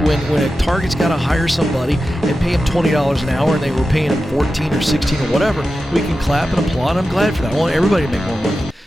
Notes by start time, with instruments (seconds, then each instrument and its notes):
0.06 picked electric bass E1, kick, crash
0.23 picked electric bass E1
0.37 picked electric bass E1, snare, open hi-hat
0.68 picked electric bass E1, kick, open hi-hat
0.83 picked electric bass E1, kick
0.99 picked electric bass E1, snare, open hi-hat
1.15 picked electric bass E1
1.30 picked electric bass E1, kick, open hi-hat
1.48 picked electric bass E1
1.61 picked electric bass E1, snare, open hi-hat
1.91 picked electric bass E1, kick, open hi-hat
2.07 picked electric bass E1, kick
2.22 picked electric bass E1, snare, open hi-hat
2.40 picked electric bass A#1
2.53 picked electric bass B1, kick, open hi-hat
2.70 picked electric bass B1
2.84 picked electric bass B1, snare, open hi-hat
3.15 picked electric bass B1, kick, open hi-hat
3.31 picked electric bass B1, kick
3.46 picked electric bass B1, snare, open hi-hat
3.62 picked electric bass B1
3.77 picked electric bass F#1, kick, open hi-hat
3.92 picked electric bass F#1
4.08 picked electric bass F#1, snare, open hi-hat
4.40 picked electric bass F#1, kick, snare
4.56 picked electric bass F#1
4.71 picked electric bass F#1, snare
4.87 picked electric bass F#1, snare
5.02 picked electric bass C#2, kick, crash
5.18 picked electric bass C#2, crash
5.34 picked electric bass C#2, snare, crash
5.49 picked electric bass C#2, kick, crash
5.64 picked electric bass C#3, kick, crash
5.80 picked electric bass C#2, crash
5.95 picked electric bass C#2, snare, crash
6.11 picked electric bass C#2, kick, crash
6.27 picked electric bass E1, kick, crash
6.42 picked electric bass E2, crash
6.56 picked electric bass E2, snare, crash
6.73 picked electric bass E1, kick, crash
6.88 picked electric bass E1, kick, crash
7.03 picked electric bass E1, crash
7.19 picked electric bass E1, snare, crash
7.36 picked electric bass F#1, kick, crash
7.51 picked electric bass F#1, crash
7.67 picked electric bass F#1, crash
7.82 picked electric bass F#1, snare, crash
7.98 picked electric bass F#1, kick, crash
8.13 picked electric bass F#2, kick, crash
8.28 picked electric bass F#1, crash
8.44 picked electric bass F#1, snare, crash
8.59 picked electric bass F#1, kick, crash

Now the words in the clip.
When when a target's got to hire somebody and pay them twenty dollars an hour, and they were paying them fourteen or sixteen or whatever, we can clap and applaud. I'm glad for that. I want everybody to make more money.